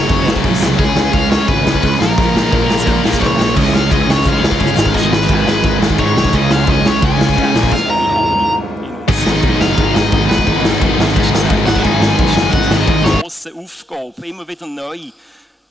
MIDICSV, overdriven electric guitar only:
0, 0, Header, 1, 2, 480
1, 0, Start_track
1, 0, Tempo, 345224
1, 1101, Time_signature, 4, 2, 24, 8
1, 18380, End_track
2, 0, Start_track
2, 0, Title_t, "Overdriven electric guitar"
2, 0, Program_c, 0, 29
2, 0, Note_on_c, 0, 73, 72
2, 379, Note_off_c, 0, 73, 0
2, 1098, Note_on_c, 0, 68, 96
2, 1580, Note_on_c, 0, 77, 98
2, 1596, Note_off_c, 0, 68, 0
2, 1811, Note_off_c, 0, 77, 0
2, 1816, Note_on_c, 0, 73, 90
2, 2056, Note_on_c, 0, 71, 88
2, 2068, Note_off_c, 0, 73, 0
2, 2508, Note_off_c, 0, 71, 0
2, 2527, Note_on_c, 0, 71, 90
2, 2773, Note_off_c, 0, 71, 0
2, 2778, Note_on_c, 0, 70, 93
2, 4414, Note_off_c, 0, 70, 0
2, 4461, Note_on_c, 0, 73, 80
2, 4915, Note_off_c, 0, 73, 0
2, 4965, Note_on_c, 0, 75, 94
2, 5185, Note_off_c, 0, 75, 0
2, 5217, Note_on_c, 0, 77, 83
2, 5453, Note_off_c, 0, 77, 0
2, 5459, Note_on_c, 0, 75, 81
2, 5673, Note_off_c, 0, 75, 0
2, 5703, Note_on_c, 0, 73, 74
2, 5938, Note_off_c, 0, 73, 0
2, 5942, Note_on_c, 0, 77, 85
2, 6872, Note_off_c, 0, 77, 0
2, 6878, Note_on_c, 0, 75, 103
2, 7123, Note_on_c, 0, 71, 83
2, 7128, Note_off_c, 0, 75, 0
2, 8029, Note_off_c, 0, 71, 0
2, 8330, Note_on_c, 0, 73, 87
2, 8822, Note_off_c, 0, 73, 0
2, 8825, Note_on_c, 0, 75, 98
2, 9059, Note_off_c, 0, 75, 0
2, 9059, Note_on_c, 0, 77, 94
2, 9299, Note_off_c, 0, 77, 0
2, 9310, Note_on_c, 0, 75, 98
2, 9541, Note_on_c, 0, 73, 83
2, 9544, Note_off_c, 0, 75, 0
2, 9780, Note_off_c, 0, 73, 0
2, 9789, Note_on_c, 0, 80, 106
2, 10740, Note_off_c, 0, 80, 0
2, 10746, Note_on_c, 0, 77, 112
2, 10982, Note_off_c, 0, 77, 0
2, 10988, Note_on_c, 0, 82, 98
2, 11879, Note_off_c, 0, 82, 0
2, 12636, Note_on_c, 0, 75, 107
2, 13356, Note_off_c, 0, 75, 0
2, 13361, Note_on_c, 0, 77, 112
2, 13821, Note_off_c, 0, 77, 0
2, 13827, Note_on_c, 0, 75, 108
2, 14276, Note_off_c, 0, 75, 0
2, 14304, Note_on_c, 0, 71, 84
2, 14754, Note_off_c, 0, 71, 0
2, 16220, Note_on_c, 0, 78, 105
2, 16446, Note_off_c, 0, 78, 0
2, 16452, Note_on_c, 0, 80, 124
2, 16890, Note_off_c, 0, 80, 0
2, 16907, Note_on_c, 0, 80, 105
2, 17397, Note_off_c, 0, 80, 0
2, 17403, Note_on_c, 0, 78, 106
2, 17750, Note_off_c, 0, 78, 0
2, 17756, Note_on_c, 0, 75, 93
2, 18128, Note_on_c, 0, 73, 91
2, 18137, Note_off_c, 0, 75, 0
2, 18379, Note_off_c, 0, 73, 0
2, 18380, End_track
0, 0, End_of_file